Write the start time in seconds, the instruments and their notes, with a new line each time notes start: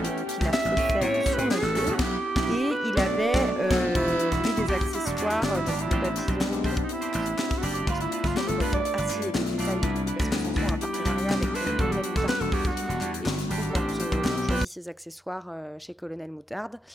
Already playing: tine electric piano B3 C#4 E4 G4 G5
0.03 clean electric guitar A3 C#4 G4, closed hi-hat
0.18 closed hi-hat
0.27 clean electric guitar A3 C#4 G4, closed hi-hat
0.39 slap bass C#2, clean electric guitar A3 C#4 G4, kick, snare, closed hi-hat
0.52 tine electric piano B3 C4 E4 G4, alto saxophone E5, muted clean electric guitar stroke, snare, clap
0.58 tine electric piano C#4
0.64 slap bass A1, muted clean electric guitar stroke, closed hi-hat
0.77 slap bass A2, clean electric guitar A3 C#4 G4, kick, closed hi-hat
0.89 muted clean electric guitar stroke, kick, closed hi-hat
1.01 slap bass A2, tine electric piano B3 C4 E4 G4, alto saxophone C#5, muted clean electric guitar stroke, closed hi-hat
1.08 tine electric piano C#4
1.14 clean electric guitar A3 C#4 G4, closed hi-hat
1.26 clean electric guitar A3 C#4 G4, kick, clap, closed hi-hat
1.33 alto saxophone B4
1.38 slap bass A2, muted clean electric guitar stroke, closed hi-hat
1.50 tine electric piano B3 C#4 E4 F#4, alto saxophone A4, muted clean electric guitar stroke, snare, clap
1.58 tine electric piano G4
1.62 slap bass A1, muted clean electric guitar stroke, snare, closed hi-hat
1.75 slap bass A1, clean electric guitar A3 C#4 A4, snare, open hi-hat
1.87 slap bass A#1, clean electric guitar A3 C#4 A4, closed hi-hat
1.94 alto saxophone F#4 G4
1.98 slap bass B1, tine electric piano B3 D4 E4, clean electric guitar B3 E4 G4, kick, snare, crash
2.36 slap bass B1, tine electric piano B3 D4 E4, clean electric guitar B3 E4 G4, kick, snare
2.71 alto saxophone B4
2.95 slap bass B1, clean electric guitar A3 D4 F#4, tine electric piano B3 F#4 A4, alto saxophone D5, kick, snare
3.03 tine electric piano D4
3.33 slap bass B1, clean electric guitar A3 D4 F#4, tine electric piano B3 D4 F#4 A4, kick, snare
3.70 slap bass B1, clean electric guitar A3 D4 A4, tine electric piano B3 D4 F#4 A4, kick, snare, crash
3.95 slap bass E1, clean electric guitar G3 D4 F#4, tine electric piano B3 D4 F#4 G4, alto saxophone E4, kick, crash
4.08 closed hi-hat
4.18 clean electric guitar G3 D4 F#4, closed hi-hat
4.31 slap bass E1, clean electric guitar G3 D4 F#4, kick, snare, closed hi-hat
4.43 tine electric piano B3 D4 F#4 G4, muted clean electric guitar stroke, snare, clap
4.55 slap bass E1, tine electric piano B3 D4 F#4 G4, muted clean electric guitar stroke, closed hi-hat
4.68 slap bass E2, clean electric guitar G3 D4 F#4, alto saxophone G4, kick, open hi-hat
4.81 muted clean electric guitar stroke, kick, closed hi-hat
4.92 alto saxophone E4, muted clean electric guitar stroke, closed hi-hat
5.05 slap bass E1, clean electric guitar G3 D4 F#4, alto saxophone D4, closed hi-hat
5.17 slap bass E2, clean electric guitar G3 D4 F#4, clap, closed hi-hat
5.30 alto saxophone E4, muted clean electric guitar stroke, closed hi-hat
5.42 slap bass G1, tine electric piano B3 D4 F#4 G4, alto saxophone D4, muted clean electric guitar stroke, snare, clap
5.54 alto saxophone E4, muted clean electric guitar stroke, closed hi-hat
5.66 slap bass G#1, clean electric guitar G3 D4 G4, alto saxophone D4, snare, open hi-hat
5.79 clean electric guitar G3 D4 G4, alto saxophone E4, closed hi-hat
5.91 slap bass A1, tine electric piano B3 C4 D4 F#4, clean electric guitar D4 G4 C5, kick, closed hi-hat
5.98 tine electric piano G4
6.04 closed hi-hat
6.16 clean electric guitar D4 G4 C5, closed hi-hat
6.28 slap bass B1, clean electric guitar D4 G4 C5, kick, closed hi-hat
6.39 slap bass B1, tine electric piano B3 C4 D4 G4, muted clean electric guitar stroke, snare, clap
6.52 tine electric piano B3 C4 D4 G4, muted clean electric guitar stroke, closed hi-hat
6.64 slap bass B1, clean electric guitar D4 G4 C5, kick, open hi-hat
6.77 muted clean electric guitar stroke, kick, closed hi-hat
6.83 alto saxophone D#4
6.89 alto saxophone E4, muted clean electric guitar stroke, closed hi-hat
7.01 clean electric guitar D4 G4 C5, closed hi-hat
7.13 slap bass A1, clean electric guitar D4 G4 C5, clap, closed hi-hat
7.26 muted clean electric guitar stroke, closed hi-hat
7.37 tine electric piano B3 C4 D4 F#4, muted clean electric guitar stroke, snare, clap
7.45 tine electric piano G4
7.50 muted clean electric guitar stroke, kick, snare, closed hi-hat
7.58 clean electric guitar D4, alto saxophone F#4
7.63 slap bass F#1, clean electric guitar G4 D5, alto saxophone G4, open hi-hat
7.74 clean electric guitar D4 G4 D5, closed hi-hat
7.87 slap bass G1, tine electric piano A3 B3 D4 F4, clean electric guitar D4 F4 B4, alto saxophone F4, kick, closed hi-hat
8.00 alto saxophone E4, closed hi-hat
8.11 clean electric guitar D4 F4 B4, closed hi-hat
8.24 slap bass G1, clean electric guitar D4 F4 B4, alto saxophone F4, kick, snare, closed hi-hat
8.34 tine electric piano A3 B3 D4 F4, alto saxophone G4, snare, clap
8.47 slap bass G1, tine electric piano A3 B3 D4 F4, alto saxophone A4, muted clean electric guitar stroke, closed hi-hat
8.60 slap bass G2, clean electric guitar D4 F4 B4, alto saxophone B4, kick, open hi-hat
8.73 alto saxophone D5, muted clean electric guitar stroke, kick, closed hi-hat
8.85 muted clean electric guitar stroke, closed hi-hat
8.97 slap bass G1, clean electric guitar D4 F4 B4, closed hi-hat
9.09 slap bass G2, clean electric guitar D4 F4 B4, clap, closed hi-hat
9.22 muted clean electric guitar stroke, closed hi-hat
9.33 slap bass B1, tine electric piano A3 B3 D4 F4, muted clean electric guitar stroke, snare, clap
9.46 muted clean electric guitar stroke, snare, closed hi-hat
9.58 slap bass B1, clean electric guitar D4 F4 D5, open hi-hat
9.71 clean electric guitar D4 F4 D5, closed hi-hat
9.82 slap bass C2, tine electric piano G3 B3 D4 E4, clean electric guitar D4 E4 B4, kick, closed hi-hat
9.96 closed hi-hat
10.07 clean electric guitar D4 E4 B4, closed hi-hat
10.19 slap bass D2, clean electric guitar D4 E4 B4, kick, snare, closed hi-hat
10.31 slap bass D2, tine electric piano G3 B3 D4 E4, snare, clap
10.44 tine electric piano G3 B3 D4 D#4, muted clean electric guitar stroke, closed hi-hat
10.51 tine electric piano E4
10.56 slap bass D2, clean electric guitar D4 E4 B4, kick, open hi-hat
10.69 muted clean electric guitar stroke, kick, closed hi-hat
10.81 alto saxophone G4, muted clean electric guitar stroke, closed hi-hat
10.93 clean electric guitar D4 E4 B4, closed hi-hat
11.06 slap bass C2, clean electric guitar D4 E4 B4, kick, clap, closed hi-hat
11.18 muted clean electric guitar stroke, closed hi-hat
11.29 slap bass C2, tine electric piano G3 B3 D4 E4, muted clean electric guitar stroke, snare, clap
11.42 slap bass B1, muted clean electric guitar stroke, kick, closed hi-hat
11.54 clean electric guitar D4 E4 C5, alto saxophone B4, open hi-hat
11.66 slap bass D2, clean electric guitar D4 E4 C5, closed hi-hat
11.78 slap bass E1, tine electric piano F#3 B3 D4 F#4, clean electric guitar G3 D4 F#4, alto saxophone A4, kick, closed hi-hat
11.84 tine electric piano G3
11.92 alto saxophone G4, closed hi-hat
12.03 clean electric guitar G3 D4 F#4, closed hi-hat
12.16 slap bass E1, clean electric guitar G3 D4 F#4, alto saxophone A4, kick, snare, closed hi-hat
12.28 tine electric piano G3 B3 D4 F#4, alto saxophone B4, muted clean electric guitar stroke, snare, clap
12.39 slap bass E1, tine electric piano G3 B3 D4 F#4, alto saxophone A4, muted clean electric guitar stroke, closed hi-hat
12.52 slap bass E2, clean electric guitar G3 D4 F#4, alto saxophone G4, kick, open hi-hat
12.64 alto saxophone F#4, muted clean electric guitar stroke, kick, closed hi-hat
12.75 muted clean electric guitar stroke, closed hi-hat
12.88 slap bass E1, clean electric guitar G3 D4 F#4, closed hi-hat
13.00 slap bass E2, clean electric guitar G3 D4 F#4, clap, closed hi-hat
13.13 muted clean electric guitar stroke, closed hi-hat
13.25 slap bass G1, tine electric piano G3 B3 D4 F#4, muted clean electric guitar stroke, snare, clap
13.38 muted clean electric guitar stroke, snare, closed hi-hat
13.49 slap bass G#1, clean electric guitar G3 D4 G4, open hi-hat
13.62 clean electric guitar G3 D4 G4, closed hi-hat
13.70 clean electric guitar D4, alto saxophone A4
13.75 slap bass A1, tine electric piano B3 C4 D4 G4, clean electric guitar G4 C5, alto saxophone G4, kick, closed hi-hat
13.89 closed hi-hat
13.99 clean electric guitar D4 G4 C5, closed hi-hat
14.12 slap bass B1, clean electric guitar D4 G4 C5, kick, closed hi-hat
14.24 slap bass B1, tine electric piano B3 C4 D4 G4, muted clean electric guitar stroke, snare, clap
14.36 tine electric piano B3 C4 D4 G4, muted clean electric guitar stroke, closed hi-hat
14.48 slap bass B1, clean electric guitar D4 G4 C5, alto saxophone B4, kick, open hi-hat
14.61 muted clean electric guitar stroke, kick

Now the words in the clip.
qu'il a fait faire sur mesure et il avait lui des accessoires donc nœud papillon et c'est tout. Oui, c'était que son nœud papillon. Ah si, et les détails du coup, parce que Sanson a un partenariat avec Colonel Moutarde. Mhm. Et du coup, quand on choisit ses accessoires chez Colonel Moutarde,